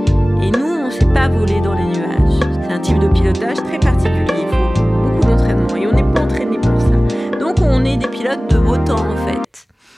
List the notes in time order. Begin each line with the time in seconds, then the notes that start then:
Already playing: G3 A#3 D4 F4 A4 A#4 A5
0.07 G1, kick, closed hi-hat
0.54 cross-stick, closed hi-hat
0.99 F1 F3 G3 C4 D#4 F4 G4, kick, closed hi-hat
1.04 G4
1.10 A4
1.48 closed hi-hat
1.94 closed hi-hat
2.17 D2 G3 C4 D#4 F4, kick
2.21 G4
2.41 cross-stick, closed hi-hat
2.87 D#2 G3 C4 D#4 F4, closed hi-hat
2.91 F#4
2.98 G4
3.11 F2, kick
3.35 closed hi-hat
3.58 cross-stick
3.81 F1 G3 C4 D#4 F4, kick, closed hi-hat
3.85 G4
4.05 D#4 A4
4.29 A4 D5, cross-stick, closed hi-hat
4.52 G4 C5, kick
4.75 A1 G3 C4 D#4 F4, closed hi-hat
4.79 A4
5.21 A#1 G#3 A#3 C4 D4 F4, kick, closed hi-hat
5.26 A#4
5.69 closed hi-hat
5.92 C2 G#3 C4 D4 F4, kick
5.96 G4
6.16 cross-stick, closed hi-hat
6.62 A#1 G#3 C4 D4 F4, closed hi-hat
6.67 A#4
6.86 A#2, kick
7.10 closed hi-hat
7.33 cross-stick
7.57 A#1, kick, closed hi-hat
8.04 cross-stick, closed hi-hat
8.49 D#2 G3 C4 D#4 F4 G4, kick, closed hi-hat
8.54 A#4
8.98 closed hi-hat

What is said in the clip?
Et nous, on ne pas voler dans les nuages. C'est un type de pilotage très particulier. Il faut beaucoup d'entraînement et on n'est pas entraîné pour ça. Donc, on est des pilotes de beau temps en fait.